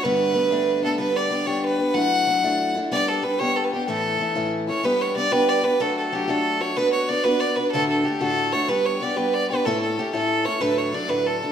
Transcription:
<<
  \new Staff \with { instrumentName = "Fiddle" } { \time 6/8 \key g \lydian \tempo 4. = 125 b'2~ b'8 a'8 | b'8 d''4 cis''8 b'4 | fis''2~ fis''8 r8 | d''8 a'8 b'8 cis''8 a'16 b'16 g'8 |
a'2 r8 cis''8 | b'8 cis''8 d''8 b'8 d''8 b'8 | a'8 a'8 g'8 a'4 cis''8 | b'8 cis''8 d''8 b'8 d''8 b'8 |
a'8 a'8 g'8 a'4 cis''16. cis''32 | b'8 cis''8 d''8 b'8 d''8 b'8 | a'8 a'8 g'8 a'4 cis''8 | b'8 cis''8 d''8 b'8 a'4 | }
  \new Staff \with { instrumentName = "Steel-string acoustic guitar" } { \time 6/8 \key g \lydian <g, d g a b d'>4 <g a b d'>8 <g, d g a b d'>4 <g a b d'>8 | <g b d' g'>4 <g b d' g'>8 <g b d' g'>4 <b d' g'>8 | <fis a d' e'>4 <fis a d' e'>8 <fis a d' e'>4 <a d' e'>8 | <g b d' g'>4 <g b d' g'>8 <g b d' g'>4 <b d' g'>8 |
<a, e a cis' e'>4 <e a cis' e'>8 <a, e a cis' e'>4 <a cis' e'>8 | <g b d' g'>4 <g b d' g'>8 <g b d' g'>4 <b d' g'>8 | <fis a d' fis'>4 <fis a d' fis'>8 <fis a d' fis'>4 <a d' fis'>8 | <b d' fis' b'>4 <b d' fis' b'>8 <b d' fis' b'>4 <d' fis' b'>8 |
<d, a, d a d' fis'>4 <d a d' fis'>8 <d, a, d a d' fis'>4 <d a d' fis'>8 | <g b d' g'>4 <g b d' g'>8 <g b d' g'>4 <b d' g'>8 | <a, a cis' e' a'>4 <a cis' e' a'>8 <a, a cis' e' a'>4 <cis' e' a'>8 | <d, a, fis a d' a'>4 <fis a d' a'>8 <d, a, fis a d' a'>4 <fis a d' a'>8 | }
>>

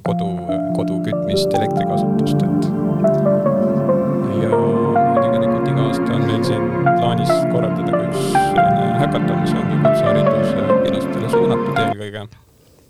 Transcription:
<<
  \new Staff \with { instrumentName = "Synth pluck" } { \time 4/4 \key f \major \tempo 4 = 141 f''4 e''4. d''4 g''8 | f''2 r4 e''8 d''8 | des''4 c''4. bes'4 f''8 | des''2 r2 |
f''4 e''4. d''4 g''8 | f''2 r4 e''8 d''8 | des''4 c''4. bes'4 f''8 | }
  \new Staff \with { instrumentName = "Synth keys" } { \time 4/4 \key f \major f8 f8 d'8 f8 f8 f8 g'4 | f8 f8 d'8 f8 f8 f8 g'4 | bes8 c'8 des'8 c'4 bes8 c'''4~ | c'''4 des'8 c'8 c'8 c'8 c''4 |
f8 f8 d'8 f8 f8 f8 g'4 | f8 f8 d'8 f8 f8 f8 g'4 | bes8 c'8 des'8 c'4 bes8 c'''4 | }
  \new Staff \with { instrumentName = "Ambient pad" } { \clef bass \time 4/4 \key f \major << { f'1~ | f'1~ | f'1~ | f'1~ |
f'1~ | f'1 | f'1 | } \\ { <d g a>1~ | <d g a>1 | <des bes>1~ | <des bes>1 |
<d g a>1~ | <d g a>1 | <des bes>1 | } >> }
>>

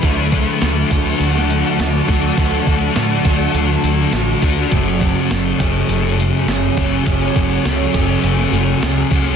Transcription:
<<
  \new Staff \with { instrumentName = "Ambient pad" } { \time 4/4 \key d \lydian \tempo 4 = 102 <fis' d'' a''>1~ | <fis' d'' a''>1 | <fis' cis'' gis''>1~ | <fis' cis'' gis''>1 | }
  \new Staff \with { instrumentName = "Clean electric guitar" } { \time 4/4 \key d \lydian <d fis a d' fis'>4. <d fis a d' fis'>4. <d fis a d' fis'>4 | <d fis a d' fis'>4. <d fis a d' fis'>4. <d fis a d' fis'>4 | <fis, cis fis a cis' gis'>4. <fis, cis fis a cis' gis'>4. <fis, cis fis a cis' gis'>4 | <fis, cis fis a cis' gis'>4. <fis, cis fis a cis' gis'>4. <fis, cis fis a cis' gis'>4 | }
  \new Staff \with { instrumentName = "Twelve-string acoustic guitar" } { \time 4/4 \key d \lydian a8 a8 a8 d'8 a8 a8 fis'8 d'8 | a8 a8 a8 d'8 a8 a8 fis'8 d'8 | a8 a8 a8 cis'8 a8 a8 gis'8 cis'8 | a8 a8 a8 cis'8 a8 a8 gis'8 cis'8 | }
  \new Staff \with { instrumentName = "Distorted electric guitar" } { \clef bass \time 4/4 \key d \lydian <d a d'>2.~ <d a d'>8 <d a d'>8 | <d a d'>2.~ <d a d'>8 <d a d'>8 | <fis, cis fis>2.~ <fis, cis fis>8 <fis, cis fis>8 | <fis, cis fis>2.~ <fis, cis fis>8 <fis, cis fis>8 | }
  \new Staff \with { instrumentName = "Fingered electric bass" } { \clef bass \time 4/4 \key d \lydian d,4 d,8 d,8 d,4 d,8 d,8 | d,8 d,8 a,8 d,8 d,8 d,8 a,,8 d,8 | fis,,4 fis,,8 fis,,8 fis,,4 fis,,8 fis,,8 | fis,,8 fis,,8 cis,8 fis,,8 fis,,8 fis,,8 cis,8 cis,8 | }
  \new DrumStaff \with { instrumentName = "Drums" } \drummode { \time 4/4 <hho bd>8 <hho bd>8 <hho sn>8 <hho bd sn>8 hho16 sn16 hho8 <hho sn>8 <hho bd>8 | <hho bd>8 <hho bd>8 <hho sn>8 <hho bd>8 hho8 hho8 <hho sn>8 <hho bd>8 | <hho bd>8 <hho bd>8 <hho sn>8 <hho bd>8 hho8 hho8 <hho sn>8 <hho bd>8 | <hho bd>8 <hho bd>8 <hho sn>8 <hho bd>8 hho16 sn16 hho8 <hho sn>8 <hho bd>8 | }
>>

